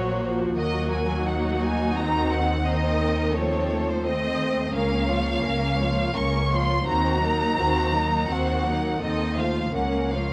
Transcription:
Already playing: double bass section A#1, cello section A#2, viola section F#3 A#3, violin section F#4 C5 C#5
0.25 viola section F3
0.56 double bass section D#2, cello section D#2, viola section F#3 A#3, violin section F#4 A#4 D#5
0.91 violin section G#5
1.24 violin section D#4 F#4 F#5
1.61 violin section G#5
1.95 viola section D#3 C4, violin section A#5
2.30 violin section F#5
2.63 viola section D#3 C4, violin section D#4 C5 D#5
2.98 violin section A#4
3.32 viola section F3 A3, violin section C4 A4 C#5
3.89 violin section C5
4.04 viola section A3 C4, violin section C4 C5 D#5
4.73 double bass section C#2, cello section C#2, viola section A#3 C#4, violin section C#4 A#4 F5
5.08 viola section F3 A#3, violin section F4 C#5
5.44 double bass section C#2, cello section C#2, viola section A#3 C#4, violin section C#4 A#4
5.79 viola section F3 A#3, violin section F4 C#5
6.15 double bass section C#2, cello section C#2, viola section A#3 C#4, violin section C#4 A#4 C#6
6.51 viola section F3 A#3, violin section F4 C#5 C6
6.86 cello section D#2, double bass section D#2, viola section D#3 C4, violin section F#4 C5 A#5
7.21 viola section F#3 A#3, violin section D#4 A#4
7.57 cello section D#2, double bass section D#2, viola section D#3 C4, violin section F#4 C5
7.93 viola section F#3 A#3, violin section D#4 A#4
8.29 double bass section D#2, cello section D#2, viola section D#3 C4, violin section F#4 C5 F#5
8.65 viola section F#3 A#3, violin section D#4 A#4
9.01 double bass section D#2, cello section D#2, viola section D#3 C4, violin section D#4 A4 D#5
9.36 viola section F3 A3, violin section F4 C5 F5
9.73 double bass section C#2, cello section C#2, viola section A#3 C#4, violin section C#4 A#4 F#5
10.11 viola section F3 A#3, violin section F4 C#5 F5

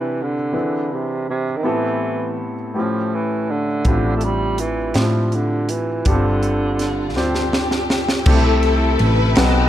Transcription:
Already playing: grand piano C3 C4 D4 E4 G4 B4, tenor saxophone E3
0.22 tenor saxophone D3
0.52 grand piano E3 C4 D4 E4 G#4 B4
0.93 tenor saxophone C3
1.30 tenor saxophone C3
1.57 tenor saxophone D#3
1.63 grand piano A2 B3 C4 E4 G4 A4, tenor saxophone E3
2.74 grand piano A2 A3 B3 E4 G4 A4, tenor saxophone F3
2.81 grand piano C#4
3.14 tenor saxophone E3
3.51 tenor saxophone D3
3.85 fingered electric bass A1, grand piano A2 C4 D4 E4 F4 G4, kick, closed hi-hat
4.17 tenor saxophone A3
4.21 tenor saxophone G3, closed hi-hat
4.58 tenor saxophone E3, closed hi-hat
4.94 fingered electric bass A2, tenor saxophone F3, grand piano C4 D4 E4 F4 G4, snare, closed hi-hat
5.32 tenor saxophone D3, closed hi-hat
5.69 tenor saxophone E3, closed hi-hat
6.05 fingered electric bass G1, grand piano G2 B3 D4 F4 G4 A4, tenor saxophone D3, kick, closed hi-hat
6.12 grand piano C4
6.43 closed hi-hat
6.79 string section F4, snare, closed hi-hat
7.16 fingered electric bass D2, grand piano C4 D4 F4 G4 C5, string section C4 D4 G4, snare
7.35 snare
7.53 snare
7.71 snare
7.90 snare
8.09 snare
8.26 fingered electric bass C2, grand piano C3 A3 C4 D4 G4 A4, string section E4 A4, tonewheel organ A4 E5 G5, kick, crash
8.34 grand piano E4
8.63 string section A4, ride
8.99 fingered electric bass A1, string section B4, ride
9.35 fingered electric bass B1, grand piano B2 C4 D#4 A4 B4 F#5, string section C4 D#4 G4, tonewheel organ B4 D#5 A5, snare, ride

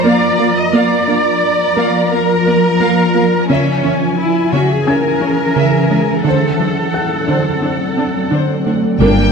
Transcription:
Already playing: ambient pad F3 F4 A#4 D5, violin section A#5
0.04 synth arpeggio sound A#3, viola section A#3, cello section D5, violin section F5
0.38 viola section A#3, synth arpeggio sound F4, violin section F5
0.58 cello section D#5
0.73 ambient pad F3 F4 A#4 D5, synth arpeggio sound A#3, viola section A#3, cello section D5, violin section F5 A#5
1.08 viola section A#3, synth arpeggio sound D4, violin section F5
1.76 viola section A#3, synth arpeggio sound A#3, violin section F5
2.11 viola section A#3, synth arpeggio sound A#4, cello section A#4, violin section F5
2.46 viola section A#3, synth arpeggio sound A#4, violin section D5
2.80 viola section A#3, synth arpeggio sound A#3, violin section F5
3.15 viola section A#3, synth arpeggio sound F4, violin section F5
3.50 synth arpeggio sound C#3, ambient pad E3 C#4 G#4 E5, viola section C#4, cello section C#4, violin section E5 G#5
3.84 synth arpeggio sound E3, viola section C#4, violin section E5
4.19 cello section E4
4.53 synth arpeggio sound C#3, viola section C#4, cello section F#4, violin section E5
4.71 cello section G#4
4.87 viola section C#4, synth arpeggio sound C#4, cello section A#4, violin section E5, grand piano G#5 G#6
5.21 viola section C#4, synth arpeggio sound C#4, violin section C#5
5.56 synth arpeggio sound C#3, viola section C#4, violin section E5
5.90 synth arpeggio sound G#3, viola section C#4, violin section E5
6.25 synth arpeggio sound D3, ambient pad F#3 C4 A4 D5, viola section D4, cello section A4, violin section C5 F#5
6.59 synth arpeggio sound F#3, viola section D4, violin section C5
6.94 grand piano F#5 F#6
7.28 synth arpeggio sound D3, viola section D4, violin section C5
7.62 synth arpeggio sound C4, viola section D4, violin section C5
7.97 synth arpeggio sound C4, viola section D4, violin section A4
8.32 synth arpeggio sound D3, viola section D4, violin section C5
8.66 synth arpeggio sound A3, viola section D4, violin section C5
9.01 double bass section G1, tuba G1, sub bass G1, cello section G2, synth arpeggio sound G3, viola section A#3 D4, french horn section A#3 D4, violin section G4 A#4 G5

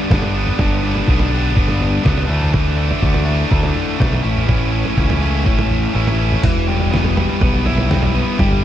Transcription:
Already playing: distorted electric guitar G2 B3 D4
0.10 picked electric bass G1, distorted electric guitar D3 G3 B3 D4, kick, snare
0.22 floor tom
0.35 distorted electric guitar G3 B3 D4
0.47 mid tom
0.58 picked electric bass G1, distorted electric guitar G2 D3 G3 B3 D4, kick, floor tom
0.83 distorted electric guitar G3 B3 D4
0.95 floor tom
1.08 picked electric bass B1, distorted electric guitar D3 G3 B3 D4, kick
1.19 floor tom
1.31 distorted electric guitar G3 B3 D4
1.55 picked electric bass G1, distorted electric guitar G2 D3 G3 B3 D4, kick
1.68 floor tom
1.80 mid tom
2.04 picked electric bass C#2, distorted electric guitar D3 G3 B3 D4, kick, snare
2.17 floor tom
2.27 picked electric bass D2, distorted electric guitar D3 E3 A3 D4
2.42 mid tom
2.53 distorted electric guitar D3 E3 A3 D4, kick, floor tom
2.77 distorted electric guitar E3 A3 D4
2.91 floor tom
3.01 picked electric bass D2, distorted electric guitar D3 E3 A3 D4, kick
3.14 floor tom
3.25 distorted electric guitar E3 A3 D4
3.49 picked electric bass D2, distorted electric guitar D3 E3 A3 D4, kick
3.63 floor tom
3.75 mid tom
3.98 picked electric bass B1, distorted electric guitar D3 E3 A3 D4, kick, snare
4.13 floor tom
4.23 picked electric bass A1, distorted electric guitar A2 E3 A3 C#4 E4
4.37 mid tom
4.47 distorted electric guitar A2 E3 A3 C#4 E4, kick, floor tom
4.72 distorted electric guitar A3 C#4 E4
4.85 floor tom
4.95 picked electric bass C#2, distorted electric guitar E3 A3 C#4 E4, kick
5.10 floor tom, mid tom
5.20 distorted electric guitar A3 C#4 E4
5.44 picked electric bass A1, distorted electric guitar A2 E3 A3 C#4 E4, kick
5.59 floor tom
5.71 mid tom
5.93 picked electric bass A1, distorted electric guitar E3 A3 C#4 E4
6.07 floor tom
6.18 distorted electric guitar A3 C#4 E4
6.32 mid tom
6.43 picked electric bass E1, distorted electric guitar E3, kick, floor tom, crash
6.56 mid tom
6.67 distorted electric guitar G3
6.80 floor tom
6.92 distorted electric guitar B3, snare
7.04 floor tom
7.17 distorted electric guitar G3, floor tom
7.29 mid tom
7.41 picked electric bass B1, distorted electric guitar B3, kick, floor tom
7.66 distorted electric guitar E4, floor tom
7.78 floor tom
7.90 distorted electric guitar G3, snare, mid tom
8.03 floor tom
8.15 distorted electric guitar B3
8.39 picked electric bass G1, distorted electric guitar G3, kick, floor tom
8.51 mid tom

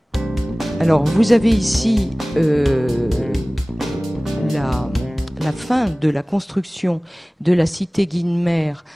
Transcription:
0.14 fretless electric bass C2, tine electric piano E3 A3 D4 G4 C5, kick, closed hi-hat
0.37 kick, closed hi-hat
0.49 fretless electric bass A#1
0.60 tine electric piano E3 A3 D4 G4 D5, snare, closed hi-hat
0.71 fretless electric bass G2
0.83 closed hi-hat
0.94 fretless electric bass C2
1.06 tine electric piano E3 A3 D4 G4 C5, snare, closed hi-hat
1.17 fretless electric bass A2
1.29 closed hi-hat
1.40 fretless electric bass A#1
1.52 kick, closed hi-hat
1.63 fretless electric bass C2
1.74 fretless electric bass C3, kick, closed hi-hat
1.97 kick, closed hi-hat
2.09 fretless electric bass C2
2.19 tine electric piano E3 A3 D4 G4 C5, snare, closed hi-hat
2.32 fretless electric bass A#1
2.43 closed hi-hat
2.55 fretless electric bass E2
2.66 tine electric piano E3 D4 G4 A4 A#4, kick, closed hi-hat
2.78 muted fretless electric bass stroke
2.88 fretless electric bass C2, closed hi-hat
3.11 fretless electric bass C3, kick, closed hi-hat
3.35 fretless electric bass C2, kick, closed hi-hat
3.58 kick, closed hi-hat
3.69 fretless electric bass A#1
3.80 tine electric piano E3 D4 G4 A4 A#4, snare, closed hi-hat
3.92 fretless electric bass G2
4.04 closed hi-hat
4.15 fretless electric bass C2
4.25 tine electric piano E3 A3 D4 G4 D5, snare, closed hi-hat
4.38 fretless electric bass A2
4.50 closed hi-hat
4.61 fretless electric bass A#1
4.72 kick, closed hi-hat
4.85 fretless electric bass C2
4.95 fretless electric bass C3, kick, closed hi-hat
5.18 kick, closed hi-hat
5.30 fretless electric bass C2
5.40 tine electric piano E3 D4 G4 A4 A#4, snare, closed hi-hat
5.53 fretless electric bass A#1
5.64 snare, closed hi-hat
5.76 fretless electric bass E2
5.86 tine electric piano E3 A3 D4 G4 D5, kick, closed hi-hat
5.99 muted fretless electric bass stroke
6.10 fretless electric bass C2, closed hi-hat
6.21 snare
6.33 fretless electric bass C3, mid tom
6.44 floor tom

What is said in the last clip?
Alors vous avez ici euh, la, fin de la construction de la cité Guinemer